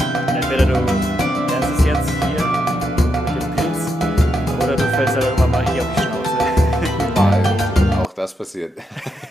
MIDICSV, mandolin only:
0, 0, Header, 1, 2, 480
1, 0, Start_track
1, 0, Key_signature, 0, "major"
1, 0, Tempo, 597610
1, 1915, Time_signature, 4, 2, 24, 8
1, 6471, End_track
2, 0, Start_track
2, 0, Title_t, "Mandolin"
2, 0, Program_c, 0, 25
2, 0, Note_on_c, 0, 79, 92
2, 331, Note_off_c, 0, 79, 0
2, 340, Note_on_c, 0, 77, 90
2, 681, Note_off_c, 0, 77, 0
2, 714, Note_on_c, 0, 76, 87
2, 960, Note_off_c, 0, 76, 0
2, 967, Note_on_c, 0, 74, 83
2, 1184, Note_off_c, 0, 74, 0
2, 1195, Note_on_c, 0, 72, 85
2, 1668, Note_on_c, 0, 76, 83
2, 1689, Note_off_c, 0, 72, 0
2, 1919, Note_off_c, 0, 76, 0
2, 1925, Note_on_c, 0, 74, 78
2, 2849, Note_off_c, 0, 74, 0
2, 3380, Note_on_c, 0, 77, 67
2, 3847, Note_off_c, 0, 77, 0
2, 3850, Note_on_c, 0, 79, 84
2, 4184, Note_off_c, 0, 79, 0
2, 4187, Note_on_c, 0, 77, 89
2, 4526, Note_off_c, 0, 77, 0
2, 4555, Note_on_c, 0, 76, 78
2, 4798, Note_off_c, 0, 76, 0
2, 4801, Note_on_c, 0, 79, 94
2, 4865, Note_off_c, 0, 79, 0
2, 5016, Note_on_c, 0, 81, 89
2, 5473, Note_off_c, 0, 81, 0
2, 5504, Note_on_c, 0, 83, 98
2, 5570, Note_off_c, 0, 83, 0
2, 5750, Note_on_c, 0, 81, 97
2, 5815, Note_off_c, 0, 81, 0
2, 5978, Note_on_c, 0, 79, 89
2, 6019, Note_off_c, 0, 79, 0
2, 6094, Note_on_c, 0, 79, 90
2, 6134, Note_off_c, 0, 79, 0
2, 6231, Note_on_c, 0, 77, 72
2, 6471, Note_off_c, 0, 77, 0
2, 6471, End_track
0, 0, End_of_file